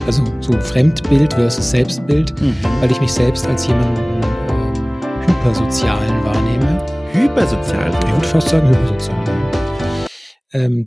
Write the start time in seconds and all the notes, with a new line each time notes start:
Already playing: E3 B3 D4 E4 A4 C5
0.00 C2 C4 G4
0.25 C2, closed hi-hat, floor tom
0.52 B1 F3 A3 D4 B4, kick, closed hi-hat
0.79 closed hi-hat, floor tom
0.91 B1
1.04 B1 D4 A4, kick, snare, closed hi-hat
1.18 closed hi-hat
1.30 B2 G4 E5, closed hi-hat, floor tom
1.57 C2 E3 A#3 D4, kick, snare, closed hi-hat
1.84 C3, closed hi-hat, high tom
1.98 high tom
2.11 C2, kick, closed hi-hat, mid tom
2.37 C2, closed hi-hat, floor tom
2.51 floor tom
2.63 F1 A3 C4 F4 A4 C5, kick, closed hi-hat, crash
2.90 C4 F4 A4 C5, closed hi-hat
3.03 F1
3.16 F1 C4 F4 A4 C5, kick, snare, closed hi-hat
3.42 F1 C4 E4 F4 A4 B4, closed hi-hat, floor tom
3.69 F1 C4 F4 A4 D5, kick, closed hi-hat
3.83 snare, closed hi-hat
3.96 F1 C4 F4 A4 D5, closed hi-hat
4.22 C2 C4 F4 A4 C5, kick, snare, closed hi-hat
4.48 C2 C3 G3 C4 E4 G4 C5, kick, closed hi-hat, floor tom
4.75 closed hi-hat
5.02 C4 D4 E4 G4 D5, closed hi-hat
5.16 C2
5.28 C2 C4 E4 G4 C5, kick, snare, closed hi-hat
5.55 C2 C4 E4 G4 C5, closed hi-hat, floor tom
5.81 C2 C4 E4 G4 C5, kick, closed hi-hat
5.95 snare, closed hi-hat
6.08 C2 C4 D4 E4 G4 C5 A5, closed hi-hat
6.34 C2 C4 E4 G4 C5 G5, kick, snare, closed hi-hat
6.60 D2 D3 A3 D4 F4 A4 D5 F5, kick, closed hi-hat, floor tom
6.87 closed hi-hat, tambourine
7.14 D4 F4 A4 B4, closed hi-hat, tambourine
7.27 D2
7.40 D2 D4 F4 A4 C5, kick, snare, closed hi-hat, tambourine
7.66 D2 D4 E4 F4 A4 B4, closed hi-hat, floor tom, tambourine
7.92 D2 D4 F4 A4 D5, kick, closed hi-hat, tambourine
8.07 snare, closed hi-hat
8.20 D2 D4 F4 A4 B4, closed hi-hat, tambourine
8.46 D2 D4 F4 A4 D5, kick, snare, closed hi-hat, tambourine
8.72 G1 G2 G3 E4 G4 A4 B4 D5, kick, closed hi-hat, floor tom, tambourine
9.00 closed hi-hat, tambourine
9.26 D4 E4 G4 B4 D5, closed hi-hat, floor tom, tambourine
9.39 G1
9.53 G1 E4 G4 B4 D5, kick, snare, closed hi-hat, tambourine
9.67 closed hi-hat
9.79 G1 B3 E4 G4 B4 D5, closed hi-hat, floor tom, tambourine